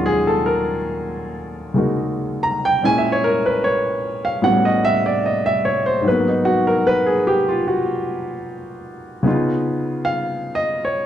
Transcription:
0.00 2.83 D#2 soft
0.00 2.81 A#2 soft
0.00 2.83 F#3 soft
0.00 1.74 G#3 soft
0.00 2.83 C#4 soft
0.00 2.85 F4 medium
0.00 1.78 F#4 medium
0.06 0.25 G#4 medium
0.27 0.43 A4 medium
0.46 0.77 A#4 medium
1.74 2.82 C#3 soft
1.74 2.82 G#3 soft
1.74 2.83 A#3 soft
1.74 2.84 D#4 soft
1.74 2.84 F#4 soft
2.43 2.63 A#5 medium
2.65 2.81 G5 medium
2.82 4.43 A#2 soft
2.82 4.44 G#3 soft
2.82 4.42 C#4 soft
2.82 4.44 E4 medium
2.82 3.01 G#5 medium
2.98 3.08 E5 medium
3.12 3.36 C#5 medium
3.24 3.43 A#4 medium
3.46 3.61 B4 medium
3.64 4.26 C#5 medium
4.25 4.41 F5 medium
4.42 6.05 A2 soft
4.42 6.06 G3 soft
4.42 6.06 B3 soft
4.42 6.06 C#4 soft
4.42 6.06 F#4 medium
4.42 4.70 F#5 medium
4.65 4.94 D#5 medium
4.84 5.04 E5 loud
5.06 5.22 D5 medium
5.26 5.51 D#5 medium
5.46 5.74 E5 medium
5.65 5.85 C#5 medium
5.86 6.02 C5 medium
6.01 9.23 G#2 soft
6.01 9.24 F#3 soft
6.08 9.26 A#3 soft
6.08 6.33 B4 medium
6.12 9.22 B3 medium
6.28 6.56 D#4 medium
6.45 6.65 F#4 medium
6.67 6.83 A#4 medium
6.87 7.13 B4 medium
7.06 7.35 G#4 medium
7.27 7.47 G4 medium
7.49 7.64 F4 medium
7.68 9.21 F#4 medium
9.23 11.05 C#3 medium
9.23 11.05 B3 medium
9.23 11.05 D#4 soft
9.28 11.05 F4 medium
10.05 10.55 F5 medium
10.55 10.82 D#5 medium
10.85 11.05 C#5 medium

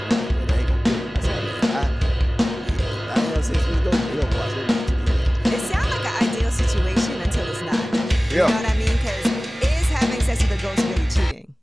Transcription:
0.11 snare loud
0.11 crash medium
0.30 kick medium
0.49 kick loud
0.49 crash medium
0.68 kick medium
0.85 snare loud
0.85 crash medium
1.16 kick medium
1.24 kick loud
1.24 crash medium
1.62 snare loud
1.62 crash medium
1.83 kick medium
2.01 kick loud
2.01 crash medium
2.21 kick medium
2.39 snare loud
2.39 crash medium
2.69 kick medium
2.79 kick loud
2.79 crash medium
3.16 snare loud
3.16 crash medium
3.36 kick medium
3.54 kick loud
3.54 crash medium
3.74 kick medium
3.92 snare loud
3.92 crash medium
4.22 kick medium
4.32 kick loud
4.32 crash medium
4.69 snare loud
4.69 crash medium
4.88 kick medium
5.06 kick loud
5.06 crash medium
5.26 kick medium
5.45 snare loud
5.45 crash medium
5.74 kick medium
5.83 kick medium
5.83 crash medium
6.21 snare loud
6.21 crash medium
6.40 kick medium
6.59 kick loud
6.59 crash medium
6.78 kick medium
6.97 snare loud
6.97 crash medium
7.25 kick loud
7.34 kick loud
7.34 crash medium
7.72 snare medium
7.93 snare medium
8.10 kick loud
8.10 ride loud
8.30 ride medium
8.48 snare loud
8.48 ride loud
8.68 kick medium
8.68 ride medium
8.87 kick loud
8.87 ride loud
9.07 ride medium
9.25 snare loud
9.25 ride loud
9.44 ride medium
9.63 kick loud
9.63 ride medium
9.82 kick medium
9.82 ride medium
10.01 snare loud
10.01 ride medium
10.20 kick medium
10.20 ride medium
10.40 kick loud
10.40 ride loud
10.59 ride medium
10.78 snare loud
10.78 ride medium
10.96 kick medium
10.96 ride medium
11.16 kick loud
11.16 crash medium

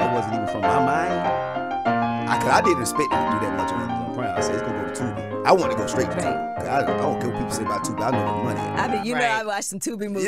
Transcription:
0.00 0.27 C2 medium
0.00 0.15 D#5 loud
0.00 0.15 F5 medium
0.00 0.15 A5 loud
0.16 0.31 G5 loud
0.32 0.49 C4 medium
0.32 0.50 D#4 medium
0.32 0.50 F4 medium
0.32 0.47 F5 loud
0.47 0.63 D#5 loud
0.63 0.89 F2 loud
0.63 0.78 A4 loud
0.63 0.78 C5 loud
0.63 0.76 F5 loud
0.78 1.09 F5 loud
0.94 1.11 C4 medium
0.94 1.11 D#4 medium
0.94 1.11 F4 medium
1.10 1.24 D#5 loud
1.24 1.51 C2 loud
1.24 1.54 C5 medium
1.24 1.54 D#5 loud
1.24 1.56 G5 loud
1.55 1.73 C4 medium
1.55 1.73 D#4 medium
1.55 1.73 F4 medium
1.55 1.71 F5 loud
1.71 1.87 G5 loud
1.85 2.13 A#2 loud
1.85 2.01 A#4 loud
1.85 2.01 D5 loud
1.85 2.02 F5 loud
2.02 2.33 G#5 loud
2.18 2.35 A#3 medium
2.18 2.36 D4 medium
2.18 2.36 F4 medium
2.33 2.65 A#5 loud
2.49 2.76 F2 loud
2.64 2.96 D6 loud
2.80 2.97 A#3 medium
2.80 2.98 D4 medium
2.80 2.98 F4 medium
2.95 3.11 C6 loud
3.11 3.38 D#2 loud
3.11 3.27 D#5 loud
3.11 3.26 G5 loud
3.11 3.27 A#5 loud
3.27 3.58 C6 loud
3.44 3.61 G3 medium
3.44 3.61 C#4 medium
3.44 3.61 D#4 medium
3.59 3.90 A#5 loud
3.75 4.01 A#2 medium
3.89 4.21 G5 loud
4.06 4.23 G3 medium
4.06 4.23 C#4 soft
4.06 4.24 D#4 medium
4.22 4.37 F5 medium
4.36 4.63 D#2 medium
4.36 5.12 G#4 medium
4.36 5.12 C5 medium
4.36 5.15 D#5 loud
4.68 4.86 G#3 medium
4.68 4.86 C4 medium
4.68 4.86 D#4 medium
5.00 5.26 G#2 medium
5.16 5.32 C#5 medium
5.31 5.48 G#3 soft
5.31 5.49 C4 soft
5.31 5.49 D#4 medium
5.31 5.47 C5 medium
5.47 5.62 A#4 medium
5.61 5.87 D#1 medium
5.61 5.87 D#2 medium
5.61 5.77 C5 loud
5.78 5.94 D#5 medium
5.93 6.19 A#0 medium
5.93 6.19 A#1 medium
5.93 6.09 C#5 medium
6.10 6.26 D#5 medium
6.25 6.43 G3 soft
6.25 6.43 A#3 medium
6.25 6.43 D#4 medium
6.25 6.55 A#4 medium
6.25 6.56 F5 loud
6.56 6.82 D#1 medium
6.56 6.82 D#2 medium
6.56 6.72 D#5 medium
6.72 6.88 F5 medium
6.87 7.14 G#2 medium
6.87 7.03 G#4 medium
6.87 7.03 C5 medium
6.87 7.03 D#5 loud
7.03 7.34 G5 loud
7.19 7.36 D#3 medium
7.19 7.37 C4 medium
7.19 7.37 D#4 medium
7.34 7.66 G#5 medium
7.51 7.77 D#2 medium
7.66 7.97 C6 loud
7.82 7.99 D#3 medium
7.82 7.99 C4 medium
7.82 7.99 D#4 medium
7.98 8.13 A#5 loud
8.12 8.39 G#2 loud
8.12 8.28 C5 medium
8.12 8.28 D#5 medium
8.12 8.28 G#5 loud
8.26 8.59 A#5 loud
8.44 8.61 D#3 medium
8.44 8.61 C4 medium
8.44 8.62 D#4 medium
8.58 8.90 G#5 loud
8.74 9.01 D#2 medium
8.89 9.03 G5 loud

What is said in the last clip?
that wasn't even from my mind. I cause I didn't expect it to do that much on Amazon Prime. I said it's gonna go to Tubi. I want to go straight to Right. Tubi. Cause I, I don't care what people say about Tubi. I know where the money at. I mean, you know, I watched some Tubi movies.